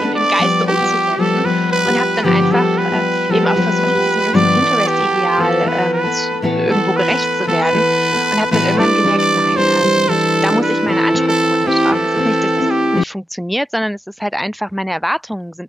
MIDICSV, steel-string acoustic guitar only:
0, 0, Header, 1, 2, 480
1, 0, Start_track
1, 0, Tempo, 523104
1, 369, Time_signature, 4, 2, 24, 8
1, 11961, End_track
2, 0, Start_track
2, 0, Title_t, "Steel-string acoustic guitar"
2, 0, Program_c, 0, 25
2, 13, Note_on_c, 0, 69, 50
2, 30, Note_on_c, 0, 62, 49
2, 37, Note_on_c, 0, 59, 43
2, 360, Note_on_c, 0, 53, 45
2, 365, Note_off_c, 0, 69, 0
2, 366, Note_off_c, 0, 59, 0
2, 370, Note_on_c, 0, 55, 52
2, 374, Note_off_c, 0, 62, 0
2, 381, Note_on_c, 0, 59, 52
2, 385, Note_on_c, 0, 67, 62
2, 719, Note_off_c, 0, 67, 0
2, 728, Note_off_c, 0, 59, 0
2, 730, Note_on_c, 0, 67, 45
2, 737, Note_off_c, 0, 53, 0
2, 739, Note_on_c, 0, 59, 44
2, 742, Note_off_c, 0, 55, 0
2, 752, Note_on_c, 0, 55, 39
2, 760, Note_on_c, 0, 53, 41
2, 1071, Note_off_c, 0, 53, 0
2, 1082, Note_on_c, 0, 53, 50
2, 1084, Note_off_c, 0, 55, 0
2, 1085, Note_off_c, 0, 67, 0
2, 1087, Note_off_c, 0, 59, 0
2, 1095, Note_on_c, 0, 55, 54
2, 1098, Note_on_c, 0, 59, 63
2, 1110, Note_on_c, 0, 67, 58
2, 1311, Note_off_c, 0, 53, 0
2, 1322, Note_off_c, 0, 55, 0
2, 1322, Note_on_c, 0, 53, 51
2, 1330, Note_off_c, 0, 59, 0
2, 1333, Note_on_c, 0, 55, 47
2, 1341, Note_off_c, 0, 67, 0
2, 1341, Note_on_c, 0, 59, 56
2, 1350, Note_on_c, 0, 67, 55
2, 1687, Note_off_c, 0, 67, 0
2, 1697, Note_off_c, 0, 59, 0
2, 1698, Note_on_c, 0, 67, 44
2, 1700, Note_off_c, 0, 53, 0
2, 1705, Note_off_c, 0, 55, 0
2, 1708, Note_on_c, 0, 59, 41
2, 1719, Note_on_c, 0, 55, 41
2, 1726, Note_on_c, 0, 53, 37
2, 2046, Note_off_c, 0, 53, 0
2, 2050, Note_off_c, 0, 67, 0
2, 2051, Note_off_c, 0, 55, 0
2, 2051, Note_on_c, 0, 43, 57
2, 2055, Note_off_c, 0, 59, 0
2, 2055, Note_on_c, 0, 50, 62
2, 2057, Note_on_c, 0, 53, 73
2, 2062, Note_on_c, 0, 55, 75
2, 2067, Note_on_c, 0, 59, 70
2, 2070, Note_on_c, 0, 67, 75
2, 2282, Note_off_c, 0, 53, 0
2, 2292, Note_off_c, 0, 43, 0
2, 2292, Note_off_c, 0, 55, 0
2, 2293, Note_on_c, 0, 53, 50
2, 2294, Note_off_c, 0, 50, 0
2, 2300, Note_off_c, 0, 59, 0
2, 2302, Note_off_c, 0, 67, 0
2, 2303, Note_on_c, 0, 55, 54
2, 2311, Note_on_c, 0, 59, 52
2, 2319, Note_on_c, 0, 67, 54
2, 2655, Note_off_c, 0, 67, 0
2, 2665, Note_off_c, 0, 59, 0
2, 2666, Note_off_c, 0, 53, 0
2, 2666, Note_on_c, 0, 67, 49
2, 2671, Note_off_c, 0, 55, 0
2, 2676, Note_on_c, 0, 59, 41
2, 2684, Note_on_c, 0, 55, 44
2, 2695, Note_on_c, 0, 53, 43
2, 3008, Note_off_c, 0, 53, 0
2, 3014, Note_off_c, 0, 67, 0
2, 3019, Note_off_c, 0, 55, 0
2, 3019, Note_on_c, 0, 53, 53
2, 3020, Note_off_c, 0, 59, 0
2, 3030, Note_on_c, 0, 55, 59
2, 3036, Note_on_c, 0, 59, 58
2, 3044, Note_on_c, 0, 67, 65
2, 3251, Note_off_c, 0, 53, 0
2, 3259, Note_off_c, 0, 55, 0
2, 3262, Note_on_c, 0, 53, 53
2, 3265, Note_off_c, 0, 59, 0
2, 3269, Note_off_c, 0, 67, 0
2, 3270, Note_on_c, 0, 55, 55
2, 3280, Note_on_c, 0, 59, 63
2, 3290, Note_on_c, 0, 67, 53
2, 3615, Note_off_c, 0, 67, 0
2, 3624, Note_off_c, 0, 59, 0
2, 3626, Note_on_c, 0, 67, 47
2, 3631, Note_off_c, 0, 53, 0
2, 3635, Note_off_c, 0, 55, 0
2, 3635, Note_on_c, 0, 59, 45
2, 3644, Note_on_c, 0, 55, 42
2, 3651, Note_on_c, 0, 53, 39
2, 3971, Note_on_c, 0, 43, 72
2, 3972, Note_off_c, 0, 53, 0
2, 3974, Note_off_c, 0, 55, 0
2, 3975, Note_off_c, 0, 67, 0
2, 3976, Note_off_c, 0, 59, 0
2, 3978, Note_on_c, 0, 50, 69
2, 3983, Note_on_c, 0, 53, 70
2, 3985, Note_on_c, 0, 55, 78
2, 3987, Note_on_c, 0, 59, 75
2, 3991, Note_on_c, 0, 67, 82
2, 4212, Note_off_c, 0, 53, 0
2, 4214, Note_off_c, 0, 43, 0
2, 4215, Note_on_c, 0, 52, 51
2, 4217, Note_off_c, 0, 50, 0
2, 4220, Note_off_c, 0, 55, 0
2, 4221, Note_off_c, 0, 59, 0
2, 4223, Note_off_c, 0, 67, 0
2, 4226, Note_on_c, 0, 57, 61
2, 4234, Note_on_c, 0, 59, 61
2, 4239, Note_on_c, 0, 69, 57
2, 4573, Note_off_c, 0, 69, 0
2, 4584, Note_on_c, 0, 69, 49
2, 4587, Note_off_c, 0, 52, 0
2, 4590, Note_off_c, 0, 59, 0
2, 4593, Note_off_c, 0, 57, 0
2, 4601, Note_on_c, 0, 59, 42
2, 4612, Note_on_c, 0, 57, 42
2, 4934, Note_off_c, 0, 69, 0
2, 4936, Note_off_c, 0, 57, 0
2, 4936, Note_on_c, 0, 52, 58
2, 4942, Note_off_c, 0, 59, 0
2, 4947, Note_on_c, 0, 57, 58
2, 4955, Note_on_c, 0, 59, 64
2, 4965, Note_on_c, 0, 69, 67
2, 5165, Note_off_c, 0, 52, 0
2, 5176, Note_on_c, 0, 52, 50
2, 5179, Note_off_c, 0, 57, 0
2, 5185, Note_off_c, 0, 59, 0
2, 5190, Note_off_c, 0, 69, 0
2, 5190, Note_on_c, 0, 57, 51
2, 5198, Note_on_c, 0, 59, 56
2, 5207, Note_on_c, 0, 69, 57
2, 5529, Note_off_c, 0, 69, 0
2, 5540, Note_on_c, 0, 69, 47
2, 5546, Note_off_c, 0, 59, 0
2, 5548, Note_off_c, 0, 52, 0
2, 5555, Note_off_c, 0, 57, 0
2, 5557, Note_on_c, 0, 59, 40
2, 5568, Note_on_c, 0, 57, 38
2, 5892, Note_off_c, 0, 69, 0
2, 5894, Note_on_c, 0, 45, 73
2, 5895, Note_off_c, 0, 57, 0
2, 5900, Note_off_c, 0, 59, 0
2, 5903, Note_on_c, 0, 52, 74
2, 5906, Note_on_c, 0, 57, 70
2, 5910, Note_on_c, 0, 59, 75
2, 5917, Note_on_c, 0, 69, 80
2, 6113, Note_off_c, 0, 52, 0
2, 6124, Note_on_c, 0, 52, 54
2, 6126, Note_off_c, 0, 57, 0
2, 6129, Note_off_c, 0, 59, 0
2, 6135, Note_off_c, 0, 45, 0
2, 6137, Note_on_c, 0, 57, 51
2, 6139, Note_off_c, 0, 69, 0
2, 6140, Note_on_c, 0, 59, 56
2, 6150, Note_on_c, 0, 69, 55
2, 6494, Note_off_c, 0, 69, 0
2, 6502, Note_off_c, 0, 52, 0
2, 6505, Note_on_c, 0, 69, 49
2, 6509, Note_off_c, 0, 57, 0
2, 6510, Note_off_c, 0, 59, 0
2, 6520, Note_on_c, 0, 59, 49
2, 6531, Note_on_c, 0, 57, 43
2, 6854, Note_off_c, 0, 69, 0
2, 6854, Note_on_c, 0, 52, 62
2, 6856, Note_off_c, 0, 57, 0
2, 6862, Note_off_c, 0, 59, 0
2, 6867, Note_on_c, 0, 57, 58
2, 6875, Note_on_c, 0, 59, 64
2, 6880, Note_on_c, 0, 69, 67
2, 7076, Note_off_c, 0, 52, 0
2, 7086, Note_off_c, 0, 57, 0
2, 7087, Note_on_c, 0, 52, 54
2, 7093, Note_off_c, 0, 59, 0
2, 7097, Note_on_c, 0, 57, 58
2, 7102, Note_off_c, 0, 69, 0
2, 7104, Note_on_c, 0, 59, 59
2, 7113, Note_on_c, 0, 69, 66
2, 7442, Note_off_c, 0, 69, 0
2, 7453, Note_on_c, 0, 69, 50
2, 7459, Note_off_c, 0, 59, 0
2, 7463, Note_off_c, 0, 52, 0
2, 7468, Note_off_c, 0, 57, 0
2, 7470, Note_on_c, 0, 59, 48
2, 7483, Note_on_c, 0, 57, 44
2, 7808, Note_off_c, 0, 57, 0
2, 7808, Note_off_c, 0, 69, 0
2, 7812, Note_on_c, 0, 45, 85
2, 7814, Note_off_c, 0, 59, 0
2, 7817, Note_on_c, 0, 52, 84
2, 7819, Note_on_c, 0, 57, 85
2, 7825, Note_on_c, 0, 59, 93
2, 7830, Note_on_c, 0, 69, 78
2, 8042, Note_off_c, 0, 52, 0
2, 8053, Note_off_c, 0, 45, 0
2, 8053, Note_on_c, 0, 52, 54
2, 8057, Note_off_c, 0, 57, 0
2, 8060, Note_off_c, 0, 59, 0
2, 8062, Note_off_c, 0, 69, 0
2, 8064, Note_on_c, 0, 55, 64
2, 8074, Note_on_c, 0, 62, 64
2, 8081, Note_on_c, 0, 64, 65
2, 8277, Note_off_c, 0, 52, 0
2, 8288, Note_on_c, 0, 52, 63
2, 8290, Note_off_c, 0, 55, 0
2, 8297, Note_off_c, 0, 62, 0
2, 8301, Note_on_c, 0, 55, 71
2, 8308, Note_off_c, 0, 64, 0
2, 8308, Note_on_c, 0, 62, 62
2, 8318, Note_on_c, 0, 64, 64
2, 8768, Note_off_c, 0, 52, 0
2, 8771, Note_off_c, 0, 55, 0
2, 8772, Note_on_c, 0, 52, 63
2, 8781, Note_off_c, 0, 62, 0
2, 8782, Note_on_c, 0, 55, 59
2, 8791, Note_on_c, 0, 62, 61
2, 8795, Note_off_c, 0, 64, 0
2, 8799, Note_on_c, 0, 64, 68
2, 9000, Note_off_c, 0, 52, 0
2, 9009, Note_off_c, 0, 55, 0
2, 9011, Note_on_c, 0, 52, 55
2, 9017, Note_off_c, 0, 62, 0
2, 9020, Note_on_c, 0, 55, 64
2, 9026, Note_off_c, 0, 64, 0
2, 9028, Note_on_c, 0, 62, 59
2, 9036, Note_on_c, 0, 64, 57
2, 9240, Note_off_c, 0, 52, 0
2, 9249, Note_off_c, 0, 55, 0
2, 9251, Note_on_c, 0, 52, 56
2, 9260, Note_on_c, 0, 55, 52
2, 9261, Note_off_c, 0, 62, 0
2, 9265, Note_off_c, 0, 64, 0
2, 9273, Note_on_c, 0, 62, 59
2, 9278, Note_on_c, 0, 64, 70
2, 9612, Note_off_c, 0, 64, 0
2, 9624, Note_off_c, 0, 52, 0
2, 9624, Note_on_c, 0, 64, 51
2, 9628, Note_off_c, 0, 62, 0
2, 9629, Note_off_c, 0, 55, 0
2, 9639, Note_on_c, 0, 62, 52
2, 9652, Note_on_c, 0, 55, 45
2, 9972, Note_off_c, 0, 64, 0
2, 9973, Note_on_c, 0, 52, 60
2, 9979, Note_off_c, 0, 55, 0
2, 9980, Note_off_c, 0, 62, 0
2, 9983, Note_on_c, 0, 57, 61
2, 9989, Note_on_c, 0, 60, 58
2, 9998, Note_on_c, 0, 64, 59
2, 10207, Note_off_c, 0, 52, 0
2, 10214, Note_off_c, 0, 57, 0
2, 10218, Note_on_c, 0, 52, 68
2, 10221, Note_off_c, 0, 60, 0
2, 10225, Note_off_c, 0, 64, 0
2, 10225, Note_on_c, 0, 57, 64
2, 10233, Note_on_c, 0, 60, 65
2, 10242, Note_on_c, 0, 64, 67
2, 10678, Note_off_c, 0, 52, 0
2, 10689, Note_on_c, 0, 52, 57
2, 10697, Note_off_c, 0, 57, 0
2, 10701, Note_on_c, 0, 57, 64
2, 10706, Note_off_c, 0, 60, 0
2, 10707, Note_off_c, 0, 64, 0
2, 10709, Note_on_c, 0, 60, 64
2, 10717, Note_on_c, 0, 64, 62
2, 10921, Note_off_c, 0, 52, 0
2, 10930, Note_off_c, 0, 57, 0
2, 10932, Note_on_c, 0, 52, 56
2, 10940, Note_off_c, 0, 60, 0
2, 10941, Note_on_c, 0, 57, 56
2, 10944, Note_off_c, 0, 64, 0
2, 10952, Note_on_c, 0, 60, 63
2, 10958, Note_on_c, 0, 64, 65
2, 11153, Note_off_c, 0, 52, 0
2, 11161, Note_off_c, 0, 57, 0
2, 11164, Note_on_c, 0, 52, 59
2, 11172, Note_on_c, 0, 57, 57
2, 11173, Note_off_c, 0, 60, 0
2, 11180, Note_off_c, 0, 64, 0
2, 11184, Note_on_c, 0, 60, 61
2, 11191, Note_on_c, 0, 64, 59
2, 11530, Note_off_c, 0, 64, 0
2, 11539, Note_off_c, 0, 52, 0
2, 11541, Note_on_c, 0, 64, 50
2, 11543, Note_off_c, 0, 57, 0
2, 11544, Note_off_c, 0, 60, 0
2, 11555, Note_on_c, 0, 60, 49
2, 11566, Note_on_c, 0, 57, 49
2, 11886, Note_on_c, 0, 53, 60
2, 11887, Note_off_c, 0, 57, 0
2, 11889, Note_off_c, 0, 64, 0
2, 11896, Note_off_c, 0, 60, 0
2, 11898, Note_on_c, 0, 57, 59
2, 11906, Note_on_c, 0, 60, 66
2, 11913, Note_on_c, 0, 67, 60
2, 11961, Note_off_c, 0, 53, 0
2, 11961, Note_off_c, 0, 57, 0
2, 11961, Note_off_c, 0, 60, 0
2, 11961, Note_off_c, 0, 67, 0
2, 11961, End_track
0, 0, End_of_file